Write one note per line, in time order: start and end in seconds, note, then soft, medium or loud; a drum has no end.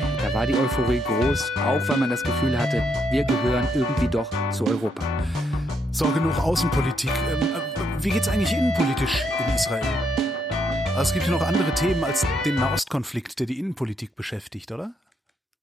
0.00 0.16 D3 medium
0.00 0.17 D5 medium
0.00 muted clean electric guitar stroke soft
0.00 kick medium
0.00 snare soft
0.18 0.50 B1 medium
0.18 1.26 D5 medium
0.18 muted clean electric guitar stroke soft
0.18 closed hi-hat medium
0.53 0.71 G3 medium
0.53 0.72 B3 medium
0.53 0.71 D4 medium
0.53 0.70 F#4 medium
0.53 snare loud
0.53 closed hi-hat medium
0.71 0.86 G3 medium
0.71 0.87 B3 medium
0.71 0.87 D4 medium
0.71 0.88 F#4 medium
0.71 kick medium
0.87 muted clean electric guitar stroke soft
0.87 kick medium
0.87 open hi-hat medium
1.05 1.27 B3 soft
1.05 1.27 D4 medium
1.05 1.26 F#4 soft
1.22 1.39 E2 loud
1.22 1.91 B4 loud
1.22 kick loud
1.22 closed hi-hat medium
1.40 muted fingered electric bass stroke soft
1.40 muted clean electric guitar stroke soft
1.56 1.88 G2 medium
1.56 1.75 G3 medium
1.56 1.75 B3 medium
1.56 1.75 D4 medium
1.56 1.74 F#4 medium
1.56 closed hi-hat medium
1.75 muted clean electric guitar stroke soft
1.91 2.23 B4 medium
1.91 snare loud
1.91 closed hi-hat medium
2.10 muted clean electric guitar stroke soft
2.24 2.56 E2 medium
2.24 2.44 G3 medium
2.24 2.44 B3 medium
2.24 2.44 D4 medium
2.24 2.60 D5 medium
2.24 closed hi-hat medium
2.29 2.43 F#4 medium
2.44 muted clean electric guitar stroke soft
2.60 2.91 D3 medium
2.60 3.29 E5 medium
2.60 muted clean electric guitar stroke soft
2.60 closed hi-hat medium
2.78 muted clean electric guitar stroke soft
2.78 kick medium
2.94 3.26 B1 medium
2.94 muted clean electric guitar stroke soft
2.94 closed hi-hat medium
3.28 3.47 G3 medium
3.28 3.47 B3 medium
3.28 3.47 D4 medium
3.28 3.46 F#4 medium
3.28 4.63 D5 medium
3.28 snare loud
3.28 closed hi-hat medium
3.47 3.63 G3 soft
3.47 3.64 B3 soft
3.47 3.64 D4 medium
3.47 3.63 F#4 medium
3.47 kick medium
3.62 muted clean electric guitar stroke soft
3.62 kick medium
3.62 open hi-hat medium
3.82 4.03 B3 soft
3.82 4.02 D4 medium
3.82 4.01 F#4 medium
3.97 4.14 E2 loud
3.97 kick loud
3.97 closed hi-hat medium
4.16 muted fingered electric bass stroke soft
4.16 muted clean electric guitar stroke soft
4.31 4.63 G2 medium
4.31 4.51 G3 medium
4.31 4.51 B3 medium
4.31 4.51 D4 medium
4.31 4.50 F#4 medium
4.31 closed hi-hat medium
4.51 muted clean electric guitar stroke soft
4.66 snare loud
4.66 closed hi-hat medium
4.85 muted clean electric guitar stroke soft
5.00 5.32 E2 medium
5.00 5.19 G3 medium
5.00 5.20 B3 medium
5.00 5.19 D4 medium
5.00 5.18 F#4 medium
5.00 closed hi-hat medium
5.19 muted clean electric guitar stroke soft
5.19 kick medium
5.35 5.66 D3 loud
5.35 muted clean electric guitar stroke soft
5.35 closed hi-hat medium
5.53 muted clean electric guitar stroke soft
5.53 kick medium
5.69 6.01 B1 medium
5.69 muted clean electric guitar stroke soft
5.69 closed hi-hat medium
6.03 6.22 G3 medium
6.03 6.22 B3 medium
6.03 6.21 D4 medium
6.03 6.20 F#4 medium
6.03 snare loud
6.03 closed hi-hat medium
6.22 6.37 F#1 medium
6.22 6.36 G3 medium
6.22 6.37 B3 medium
6.22 6.37 D4 medium
6.22 6.38 F#4 medium
6.38 6.55 G1 medium
6.38 muted clean electric guitar stroke soft
6.38 kick medium
6.38 closed hi-hat medium
6.56 6.71 A1 medium
6.56 6.71 B3 soft
6.56 6.73 D4 soft
6.56 6.72 F#4 medium
6.56 snare soft
6.71 6.89 A1 medium
6.71 6.90 E3 medium
6.71 6.91 B3 medium
6.71 6.90 C4 medium
6.71 6.89 G4 medium
6.71 kick medium
6.71 closed hi-hat medium
6.90 muted clean electric guitar stroke soft
6.90 muted fingered electric bass stroke soft
7.07 7.38 C2 medium
7.07 7.25 E3 medium
7.07 7.26 B3 medium
7.07 7.25 C4 medium
7.07 7.24 G4 medium
7.07 7.73 D5 loud
7.07 closed hi-hat medium
7.25 muted clean electric guitar stroke soft
7.41 snare loud
7.41 closed hi-hat medium
7.60 muted clean electric guitar stroke soft
7.75 8.07 A1 medium
7.75 7.94 E3 soft
7.75 7.94 B3 medium
7.75 7.94 C4 medium
7.75 7.93 G4 medium
7.75 closed hi-hat medium
7.94 muted clean electric guitar stroke soft
8.10 8.42 F#2 medium
8.10 8.43 D5 medium
8.10 muted clean electric guitar stroke soft
8.10 closed hi-hat medium
8.28 muted clean electric guitar stroke soft
8.28 kick medium
8.44 8.76 E2 medium
8.44 8.77 E5 medium
8.44 muted clean electric guitar stroke soft
8.44 closed hi-hat medium
8.78 8.97 E3 medium
8.78 8.97 B3 soft
8.78 8.96 C4 medium
8.78 8.95 G4 medium
8.78 8.90 G5 medium
8.78 snare loud
8.78 closed hi-hat medium
8.96 9.12 E3 soft
8.96 9.13 B3 soft
8.96 9.13 C4 soft
8.96 9.13 G4 medium
8.96 kick medium
8.96 snare soft
9.13 9.83 E5 medium
9.13 muted clean electric guitar stroke soft
9.13 kick medium
9.13 open hi-hat medium
9.31 9.53 B3 soft
9.31 9.52 C4 medium
9.31 9.51 G4 soft
9.48 9.65 A1 medium
9.48 kick loud
9.48 closed hi-hat medium
9.66 muted clean electric guitar stroke soft
9.81 10.14 C2 medium
9.81 10.00 E3 medium
9.81 10.01 B3 medium
9.81 10.00 C4 medium
9.81 9.99 G4 medium
9.81 10.52 D5 medium
9.81 snare soft
9.81 closed hi-hat medium
10.00 muted clean electric guitar stroke soft
10.17 snare loud
10.17 closed hi-hat medium
10.34 muted clean electric guitar stroke soft
10.50 10.82 A1 medium
10.50 10.69 E3 medium
10.50 10.69 B3 medium
10.50 10.69 C4 medium
10.50 10.67 G4 medium
10.50 10.84 E5 medium
10.50 closed hi-hat medium
10.69 muted clean electric guitar stroke soft
10.69 snare soft
10.85 11.17 F#2 medium
10.85 11.18 D5 medium
10.85 muted clean electric guitar stroke soft
10.85 closed hi-hat medium
11.03 muted clean electric guitar stroke soft
11.03 kick medium
11.20 11.51 E2 medium
11.20 12.25 D5 loud
11.20 muted clean electric guitar stroke soft
11.20 closed hi-hat medium
11.54 11.72 E3 medium
11.54 11.72 B3 medium
11.54 11.72 C4 medium
11.54 11.71 G4 medium
11.54 snare loud
11.54 closed hi-hat medium
11.72 11.87 E3 soft
11.72 11.88 B3 medium
11.72 11.88 C4 medium
11.72 11.88 G4 medium
11.72 kick medium
11.88 muted clean electric guitar stroke soft
11.88 kick medium
11.88 open hi-hat medium
12.06 12.22 B3 soft
12.06 12.23 C4 soft
12.06 12.23 G4 soft
12.06 snare soft
12.22 12.40 E1 loud
12.22 12.41 G3 medium
12.22 12.41 B3 medium
12.22 12.41 D4 medium
12.22 12.40 F#4 medium
12.22 12.79 B4 medium
12.22 kick loud
12.22 closed hi-hat medium
12.41 muted clean electric guitar stroke soft
12.41 muted fingered electric bass stroke soft
12.57 12.79 G1 medium
12.57 12.75 G3 medium
12.57 12.76 B3 medium
12.57 12.75 D4 medium
12.57 12.74 F#4 medium
12.57 closed hi-hat medium
12.76 muted clean electric guitar stroke soft